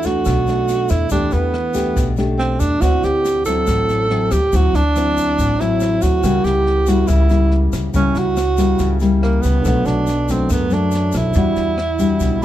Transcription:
Already playing: upright bass E2, nylon-string guitar E3, tine electric piano D4 F#4 A4 F#5
0.03 nylon-string guitar A3 D4, tenor saxophone F#4, kick, snare, shaker
0.25 upright bass B1, nylon-string guitar B2, kick, cross-stick, snare, shaker
0.47 nylon-string guitar A3 D4, snare, shaker
0.68 snare, shaker
0.89 upright bass E2, tenor saxophone E4, kick, cross-stick, snare, shaker
1.10 upright bass E2, nylon-string guitar E3 A3 D4 G4, tenor saxophone D4, kick, snare, shaker
1.31 upright bass E2, tenor saxophone B3, snare, shaker
1.54 cross-stick, snare
1.74 nylon-string guitar A3 D4 G4, kick, snare, shaker
1.96 upright bass B1, nylon-string guitar B2, kick, snare, shaker
2.17 nylon-string guitar A3 D4 G4, snare, shaker
2.39 tenor saxophone C4, cross-stick, snare
2.59 upright bass E2, tenor saxophone D4, kick, snare, shaker
2.80 upright bass D2, nylon-string guitar D3 C4, tine electric piano E4 C5 D5, tenor saxophone F#4, kick, cross-stick, snare, shaker
2.84 nylon-string guitar E4, tine electric piano F#5
3.03 upright bass D2, tenor saxophone G4, snare, shaker
3.25 snare, shaker
3.45 nylon-string guitar F#3 C4 E4, tenor saxophone A4, kick, snare, shaker
3.67 upright bass A1, nylon-string guitar A2, kick, cross-stick, snare, shaker
3.89 snare, shaker
4.10 nylon-string guitar F#3 C4 E4, snare
4.31 upright bass D2, tenor saxophone G4, kick, cross-stick, snare, shaker
4.53 upright bass D2, nylon-string guitar D3 F#3 C4 E4, tenor saxophone F#4, kick, snare, shaker
4.73 upright bass D2, tenor saxophone D4, snare, shaker
4.96 nylon-string guitar F#3 C4 E4, cross-stick, snare, shaker
5.17 kick, snare, shaker
5.39 upright bass A1, nylon-string guitar A2, kick, snare, shaker
5.60 nylon-string guitar F#3 C4 E4, tenor saxophone E4, snare, shaker
5.80 cross-stick, snare, shaker
6.02 upright bass D2, tenor saxophone F#4, kick, snare, shaker
6.21 upright bass C#2, nylon-string guitar C#3 G3, tine electric piano E4 G5, kick, cross-stick, snare, shaker
6.25 nylon-string guitar A#3 E4, tine electric piano A#4 F#5
6.44 upright bass C#2, tenor saxophone G4, snare, shaker
6.67 snare
6.86 nylon-string guitar G3 A#3 E4, tenor saxophone F#4, kick, snare, shaker
7.08 upright bass C#2, nylon-string guitar C#3, tenor saxophone E4, kick, cross-stick, snare, shaker
7.29 nylon-string guitar G3 A#3 E4, snare, shaker
7.51 snare
7.72 upright bass C#2, kick, cross-stick, snare, shaker
7.93 upright bass C#2, nylon-string guitar C#3 G3 A#3 E4, tenor saxophone C#4, kick, snare, shaker
8.15 upright bass C#2, tenor saxophone F#4, snare, shaker
8.36 cross-stick, snare, shaker
8.57 nylon-string guitar G3 A#3 E4, kick, snare, shaker
8.79 upright bass C#2, nylon-string guitar C#3, kick, snare, shaker
9.00 nylon-string guitar G3 A#3 E4, snare, shaker
9.22 tenor saxophone A#3, cross-stick, snare
9.42 upright bass C#2, tenor saxophone B3, kick, snare, shaker
9.62 upright bass B1, tine electric piano D4 A4, kick, cross-stick, snare, shaker
9.66 nylon-string guitar B2 F#3 A3 D4, tine electric piano B4 F#5
9.85 upright bass B1, tenor saxophone D4, snare, shaker
10.06 snare, shaker
10.28 nylon-string guitar F#3 A3 D4, tenor saxophone C4, kick, snare, shaker
10.50 upright bass F#2, nylon-string guitar F#2, tenor saxophone B3, kick, cross-stick, snare, shaker
10.70 nylon-string guitar F#3 A3 D4, tenor saxophone D4, snare, shaker
10.91 snare, shaker
11.12 upright bass B1, kick, cross-stick, snare, shaker
11.16 tenor saxophone E4
11.33 upright bass E2, nylon-string guitar E3 G3 D4 F#4, tine electric piano E4, kick, snare, shaker
11.37 tine electric piano D5 F#5
11.56 upright bass E2, snare, shaker
11.78 cross-stick, snare
11.99 nylon-string guitar G3 D4 F#4, kick, snare, shaker
12.20 upright bass B1, nylon-string guitar B2, kick, snare, shaker

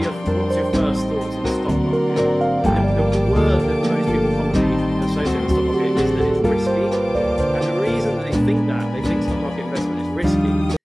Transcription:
Already playing: nylon-string guitar F3 G3 C4 D4, tine electric piano G3 C4 D4 D5, violin section A#4 D5 G5 C6
0.01 cross-stick, closed hi-hat
0.25 upright bass F2, nylon-string guitar G3 C4 D4, tine electric piano A#4, closed hi-hat
0.50 tine electric piano C5, closed hi-hat
0.72 upright bass A1, nylon-string guitar A2 G3 C4 D#4, tine electric piano G3 C4 D#4, violin section A4 D#5, kick, cross-stick, closed hi-hat
0.97 closed hi-hat
1.21 closed hi-hat
1.44 upright bass C2, nylon-string guitar C4 F#4 A#4, kick, cross-stick, closed hi-hat
1.68 upright bass D2, nylon-string guitar D3, tine electric piano F#3 A#3 C4 F#4, violin section A#4 D5 F#5, kick, closed hi-hat
1.93 tine electric piano A#4, closed hi-hat
2.16 upright bass G#1, nylon-string guitar C4 F#4 A#4, tine electric piano D5, cross-stick, closed hi-hat
2.41 tine electric piano F5, closed hi-hat
2.63 upright bass G1, tine electric piano F3 A#3 G5, nylon-string guitar G3 A#3 F4 A4, violin section F5 G5 A5 D6, kick, closed hi-hat
2.84 tine electric piano D5
2.88 closed hi-hat
2.99 tine electric piano A#4
3.12 tine electric piano G4, cross-stick, closed hi-hat
3.35 upright bass D2, nylon-string guitar A#3 F4 A4, tine electric piano A4, kick, closed hi-hat
3.59 upright bass D2, nylon-string guitar D3, kick, closed hi-hat
3.63 tine electric piano A#4
3.83 tine electric piano F3 A3 A#3, cross-stick, closed hi-hat
4.07 upright bass G1, nylon-string guitar A#3 F4 A4, closed hi-hat
4.30 closed hi-hat
4.54 upright bass A1, nylon-string guitar A2 G3 C4 D#4, tine electric piano D#3 G3 C4, violin section D#5 G5 C6, kick, cross-stick, closed hi-hat
4.78 closed hi-hat
5.01 closed hi-hat
5.25 upright bass D#2, nylon-string guitar A3 C4 F#4, kick, cross-stick, closed hi-hat
5.48 upright bass D2, nylon-string guitar D3, tine electric piano F#3 A3 C4 F#4, violin section A4 D5 F#5, kick, closed hi-hat
5.72 tine electric piano G4, closed hi-hat
5.95 upright bass A1, nylon-string guitar A3 C4 F#4, tine electric piano G#4, cross-stick, closed hi-hat
6.20 tine electric piano A4, kick, closed hi-hat
6.41 upright bass G1, nylon-string guitar G3 A#3, tine electric piano A#3 F4 A4, kick, closed hi-hat
6.45 nylon-string guitar F4 A4, tine electric piano A#4, violin section F5 G5 A5 D6
6.67 tine electric piano C5, closed hi-hat
6.91 tine electric piano B4, cross-stick, closed hi-hat
7.15 upright bass D2, nylon-string guitar A#3 F4 A4, tine electric piano D5, kick, closed hi-hat
7.37 upright bass D2, nylon-string guitar D3, tine electric piano C5, kick, closed hi-hat
7.61 cross-stick, closed hi-hat
7.85 upright bass A1, nylon-string guitar A#3 F4 A4, closed hi-hat
8.09 closed hi-hat
8.32 upright bass A#1, nylon-string guitar A#2 G#3 B3 D4, tine electric piano G#3 B3 D4, violin section A#4 D5 G#5 B5, kick, cross-stick, closed hi-hat
8.56 closed hi-hat
8.80 closed hi-hat
9.04 upright bass F2, nylon-string guitar G#3 B3 D4, kick, cross-stick, closed hi-hat
9.27 upright bass F2, nylon-string guitar F3, kick, closed hi-hat
9.51 closed hi-hat
9.75 upright bass F2, nylon-string guitar G#3 B3 D4, cross-stick, closed hi-hat
9.99 closed hi-hat
10.22 upright bass D#2, nylon-string guitar D#3 G3 D4 F4, tine electric piano F3 G3 D4, violin section D4 F5 G5 D#6, kick, closed hi-hat
10.46 closed hi-hat
10.69 cross-stick, closed hi-hat

